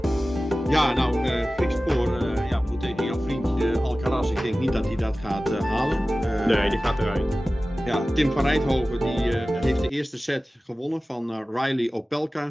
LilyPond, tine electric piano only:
\new Staff \with { instrumentName = "Tine electric piano" } { \time 4/4 \key c \major \tempo 4 = 97 <b d' e' g'>8. <b d' e' g'>8. <b d' e' g'>8 r8 <b d' e' g'>16 r8. <b d' e' g'>16 r16 | r8. <b d' e' g'>8. <b d' e' g'>8 r8 <b d' e' g'>16 r8. <a c' e' g'>16 r16 | r8. <a c' e' g'>8. <a c' e' g'>8 r8 <a c' e' g'>16 r8. <a c' e' g'>16 r16 | r8. <a c' e' g'>8. <a c' e' g'>8 r8 <a c' e' g'>16 r8. <a c' e' g'>16 r16 | }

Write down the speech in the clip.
Ja, nou, uh, Griekspoor uh, ja, moet tegen jouw vriendje Alcaraz. Ik denk niet dat hij dat gaat halen. nee, die gaat eruit. Ja, Tim van Rijthoven die heeft de eerste set gewonnen van Riley Opelka.